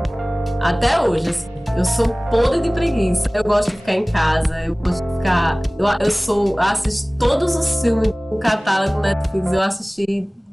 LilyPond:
<<
  \new Staff \with { instrumentName = "Reed electric piano" } { \time 6/8 \key d \minor \tempo 4. = 50 << { <c'' f''>16 r4. r16 <e'' a''>16 <f'' bes''>16 <d'' g''>16 <c'' f''>16~ | <c'' f''>16 r2 r8. | r2. | r2 <d'' g''>16 <e'' a''>8 <c'' f''>16 | } \\ { <g d' a' bes' e'' f''>2. | <a, a g' cis'' e''>2. | <f c' g' a' e''>2. | <d d' f' c'' e''>2. | } >> }
  \new Staff \with { instrumentName = "Fingered electric bass" } { \clef bass \time 6/8 \key d \minor g,,2 bes,,8 gis,,8 | a,,4. r8 a,,4 | f,,2 a,,8 cis,8 | d,4. r8 d,4 | }
  \new DrumStaff \with { instrumentName = "Drums" } \drummode { \time 6/8 <hh bd>8 hh8 <hh bd>8 <hh sn>8 hh8 <hh bd>8 | <hh bd>8 hh8 <hh bd>8 <hh sn>8 hh8 <hh bd>8 | <hh bd>8 hh8 <hh bd>8 <hh sn>8 hh8 <hh bd>8 | <hh bd>8 hh8 <hh bd>8 <hh sn>8 hh8 <hh bd>8 | }
>>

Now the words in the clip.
Até hoje, assim. Eu sou podre de preguiça. Eu gosto de ficar em casa. Eu gosto de ficar. Eu, eu sou. Eu assisto todos os filmes do catálogo Netflix. Eu assisti